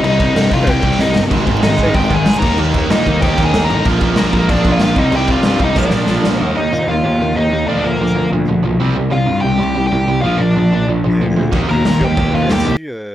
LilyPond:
<<
  \new Staff \with { instrumentName = "Lead electric guitar" } { \time 4/4 \key ees \major \tempo 4 = 188 <ees' ees''>4. <f' f''>8 <g' g''>4 <ees' ees''>8. r16 | r4 <ees' ees''>4 \tuplet 3/2 { <g' g''>4 <aes' aes''>8~ <aes' aes''>8 <bes' bes''>4 } | r4 <ees' ees''>4 \tuplet 3/2 { <g' g''>4 <aes' aes''>8~ <aes' aes''>8 <bes' bes''>4 } | r4 <bes bes'>4 \tuplet 3/2 { <d' d''>4 <f' f''>8 } <f' f''>8 <ees' ees''>8 |
<g' g''>8 <f' f''>4 <ees' ees''>8 <d' d''>4. r8 | r8 <ees' ees''>4 <f' f''>4. <ees' ees''>4 | <d' d''>8 <bes bes'>4. r2 | r8 <f' f''>4 <g' g''>4. <g' g''>4 |
<f' f''>8 <d' d''>4. r2 | r8 <bes' bes''>4 <g' g''>4 <f' f''>8 <g' g''>4 | }
  \new Staff \with { instrumentName = "Distorted electric guitar" } { \time 4/4 \key ees \major <c g c'>2.~ <c g c'>8 r8 | <aes, ees aes>2.~ <aes, ees aes>8 <ees bes ees'>8~ | <ees bes ees'>2.~ <ees bes ees'>8 r8 | <bes, f bes>2.~ <bes, f bes>8 <c g c'>8~ |
<c g c'>2 <bes, f bes>2 | r1 | r1 | r1 |
r1 | <ees bes ees'>4 <ees bes ees'>8 <ees bes ees'>8 <ees bes ees'>4 <ees bes ees'>8 <ees bes ees'>8 | }
  \new Staff \with { instrumentName = "Distorted electric guitar" } { \clef bass \time 4/4 \key ees \major <c g c'>8 <c g c'>8 <c g c'>8 <c g c'>8 <c g c'>8 <c g c'>8 <c g c'>8 <c g c'>8 | <aes, ees aes>8 <aes, ees aes>8 <aes, ees aes>8 <aes, ees aes>8 <aes, ees aes>8 <aes, ees aes>8 <aes, ees aes>8 <ees bes ees'>8 | <ees bes ees'>8 <ees bes ees'>8 <ees bes ees'>8 <ees bes ees'>8 <ees bes ees'>8 <ees bes ees'>8 <ees bes ees'>8 <ees bes ees'>8 | <bes, f bes>8 <bes, f bes>8 <bes, f bes>8 <bes, f bes>8 <bes, f bes>8 <bes, f bes>8 <bes, f bes>8 <c g c'>8 |
<c g c'>8 <c g c'>8 <c g c'>8 <c g c'>8 <bes, f bes>8 <bes, f bes>8 <bes, f bes>8 <bes, f bes>8 | <ees bes ees'>8 <ees bes>8 <ees bes>8 <ees bes>8 <ees bes>8 <ees bes>8 <ees bes>8 <ees bes>8 | <bes, f bes>8 <bes, f>8 <bes, f>8 <bes, f>8 <bes, f>8 <bes, f>8 <bes, f>8 <c g c'>8 | <c g>8 <c g>8 <c g>8 <c g>8 <c g>8 <c g>8 <c g>8 <c g>8 |
<bes, f bes>8 <bes, f>8 <bes, f>8 <bes, f>8 <bes, f>8 <bes, f>8 <bes, f>8 <bes, f>8 | <ees bes ees'>8 <ees bes>8 <ees bes>8 <ees bes>8 <ees bes>8 <ees bes>8 <ees bes>8 <ees bes>8 | }
  \new Staff \with { instrumentName = "Overdriven electric guitar" } { \clef bass \time 4/4 \key ees \major r1 | <aes, ees aes>8 <aes, ees aes>8 <aes, ees aes>8 <aes, ees aes>8 <aes, ees aes>8 <aes, ees aes>8 <aes, ees aes>8 <ees bes ees'>8 | <ees bes ees'>8 <ees bes ees'>8 <ees bes ees'>8 <ees bes ees'>8 <ees bes ees'>8 <ees bes ees'>8 <ees bes ees'>8 <ees bes ees'>8 | <bes, f bes>8 <bes, f bes>8 <bes, f bes>8 <bes, f bes>8 <bes, f bes>8 <bes, f bes>8 <bes, f bes>8 <c g c'>8 |
<c g c'>8 <c g c'>8 <c g c'>8 <c g c'>8 <bes, f bes>8 <bes, f bes>8 <bes, f bes>8 <bes, f bes>8 | <ees bes ees'>8 <ees bes>8 <ees bes>8 <ees bes>8 <ees bes>8 <ees bes>8 <ees bes>8 <ees bes>8 | <bes, f bes>8 <bes, f>8 <bes, f>8 <bes, f>8 <bes, f>8 <bes, f>8 <bes, f>8 <c g c'>8 | <c g>8 <c g>8 <c g>8 <c g>8 <c g>8 <c g>8 <c g>8 <c g>8 |
<bes, f bes>8 <bes, f>8 <bes, f>8 <bes, f>8 <bes, f>8 <bes, f>8 <bes, f>8 <bes, f>8 | <ees bes ees'>8 <ees bes>8 <ees bes>8 <ees bes>8 <ees bes>8 <ees bes>8 <ees bes>8 <ees bes>8 | }
  \new Staff \with { instrumentName = "Picked electric bass" } { \clef bass \time 4/4 \key ees \major c,4 g,8 c,8 c,8 c,8 c,8 g,,8 | aes,,8 aes,,8 aes,,8 aes,,8 aes,,8 aes,,8 aes,,8 ees,8 | ees,4 bes,8 ees,8 ees,8 ees,8 ees,8 a,,8 | bes,,8 bes,,8 bes,,8 bes,,8 bes,,8 bes,,8 bes,,8 c,8 |
c,4 g,8 c,8 bes,,8 bes,,8 bes,,8 bes,,8 | ees,8 ees,8 bes,8 ees,8 ees,8 ees,8 ees,8 ees,8 | d,8 d,8 d,4 d,8 d,8 b,,8 c,8 | c,8 c,8 g,8 c,8 c,8 c,8 c,8 c,8 |
bes,,8 bes,,8 bes,,4 bes,,8 bes,,8 d,8 d,8 | ees,8 ees,8 bes,8 ees,8 ees,8 ees,8 ees,8 c,8 | }
  \new DrumStaff \with { instrumentName = "Drums" } \drummode { \time 4/4 cymc8 <cymc bd>8 <cymc sn>8 <cymc bd>8 <cymc bd>8 <cymc bd>8 sn8 sn8 | <cymc bd>8 <cymc bd>8 <cymc sn>8 <cymc bd>8 <cymc bd>8 <cymc bd>8 <cymc sn>8 <cymc bd>8 | cymc8 <cymc bd>8 <cymc sn>8 <cymc bd>8 <cymc bd>8 <cymc bd>8 <cymc sn>8 cymc8 | <cymc bd>8 <cymc bd>8 <cymc sn>8 <cymc bd>8 <cymc bd>8 <cymc bd>8 <cymc sn>8 <cymc bd>8 |
cymc8 <cymc bd>8 <cymc sn>8 <cymc bd>8 <bd sn>8 sn8 sn8 sn8 | r4 r4 r4 r4 | r4 r4 r4 r4 | r4 r4 r4 r4 |
r4 r4 r4 r4 | <cymc bd>4 <cymc sn>8 bd8 <cymc bd>4 <cymc sn>4 | }
>>